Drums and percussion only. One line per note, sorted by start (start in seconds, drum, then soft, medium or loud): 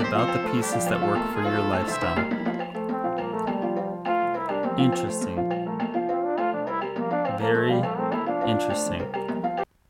0.14 cowbell medium
0.14 high conga medium
0.28 cowbell loud
0.28 high conga soft
0.28 low agogo loud
0.28 claves medium
0.43 high conga soft
0.43 low agogo medium
0.57 cowbell medium
0.57 high conga loud
0.57 low timbale medium
0.72 high conga soft
0.86 cowbell loud
0.86 high conga soft
0.86 low conga medium
0.86 low agogo loud
0.86 claves medium
1.01 high conga soft
1.01 low conga medium
1.15 cowbell medium
1.15 high conga loud
1.15 low timbale medium
1.15 low agogo loud
1.15 claves medium
1.30 high conga medium
1.30 low agogo medium
1.44 cowbell loud
1.44 high bongo loud
1.44 high conga soft
1.54 high bongo loud
1.59 high conga soft
1.64 high bongo medium
1.73 cowbell medium
1.73 high bongo medium
1.73 high conga medium
1.73 low timbale medium
1.73 low agogo loud
1.73 claves medium
1.82 low bongo loud
1.87 high conga soft
1.87 high timbale medium
2.02 cowbell loud
2.02 low bongo medium
2.02 high conga soft
2.02 high timbale loud
2.02 low agogo medium
2.16 low timbale loud
2.16 low agogo loud
2.16 claves medium
2.21 low bongo medium
2.31 cowbell medium
2.31 low bongo loud
2.31 high conga loud
2.31 low timbale medium
2.40 low bongo medium
2.45 cowbell medium
2.45 high conga medium
2.45 low timbale loud
2.50 low bongo medium
2.59 cowbell loud
2.59 low agogo loud
2.59 claves medium
2.74 high conga soft
2.74 low agogo medium
2.89 cowbell medium
2.89 high conga loud
2.89 low timbale medium
3.04 high conga soft
3.18 cowbell loud
3.18 high conga soft
3.18 low conga medium
3.18 low agogo loud
3.18 claves medium
3.33 high conga soft
3.47 cowbell medium
3.47 high conga medium
3.47 low timbale medium
3.47 low agogo loud
3.47 claves medium
3.62 high conga medium
3.62 low agogo medium
3.77 cowbell loud
3.77 high conga soft
3.91 high conga soft
4.05 cowbell medium
4.05 high conga medium
4.05 low timbale medium
4.05 low agogo loud
4.05 claves medium
4.20 high conga soft
4.34 cowbell loud
4.34 high conga soft
4.34 low agogo medium
4.49 high conga soft
4.49 low agogo loud
4.49 claves medium
4.63 cowbell medium
4.63 high conga medium
4.63 low timbale medium
4.78 cowbell medium
4.78 high conga medium
4.92 cowbell loud
4.92 high conga soft
4.92 low agogo loud
4.92 claves medium
5.07 high conga soft
5.07 low agogo medium
5.21 cowbell medium
5.21 high conga loud
5.21 low timbale medium
5.36 high conga soft
5.50 cowbell loud
5.50 high conga soft
5.50 low conga medium
5.50 low agogo loud
5.50 claves medium
5.65 high conga soft
5.65 low conga medium
5.80 cowbell medium
5.80 high conga medium
5.80 low timbale medium
5.80 low agogo loud
5.80 claves medium
5.94 high conga medium
5.94 low agogo medium
6.09 cowbell loud
6.23 high conga soft
6.38 cowbell medium
6.38 high conga medium
6.38 low timbale medium
6.38 low agogo loud
6.38 claves medium
6.53 high conga soft
6.67 cowbell loud
6.67 high conga soft
6.67 low agogo medium
6.81 high conga soft
6.81 low agogo loud
6.81 claves medium
6.96 cowbell medium
6.96 high conga medium
6.96 low timbale medium
7.11 cowbell medium
7.11 high conga medium
7.25 cowbell loud
7.25 low agogo loud
7.25 claves medium
7.40 high conga soft
7.40 low agogo medium
7.54 cowbell medium
7.54 high conga loud
7.54 low timbale medium
7.69 high conga soft
7.83 cowbell loud
7.83 high conga soft
7.83 low conga medium
7.83 low agogo loud
7.83 claves medium
7.98 high conga soft
7.98 low conga medium
8.12 cowbell medium
8.12 high conga medium
8.12 low timbale medium
8.12 low agogo loud
8.12 claves medium
8.26 high conga medium
8.26 low agogo medium
8.41 cowbell loud
8.41 high conga soft
8.56 high conga soft
8.70 cowbell medium
8.70 high conga medium
8.70 low timbale medium
8.70 low agogo loud
8.70 claves medium
8.85 high conga soft
8.99 cowbell loud
8.99 high conga soft
8.99 low agogo medium
9.14 high conga soft
9.14 low agogo loud
9.14 claves medium
9.28 cowbell medium
9.28 high conga loud
9.28 low timbale medium
9.43 cowbell medium
9.43 high conga medium
9.57 cowbell loud
9.57 high conga soft
9.57 low agogo loud
9.57 claves medium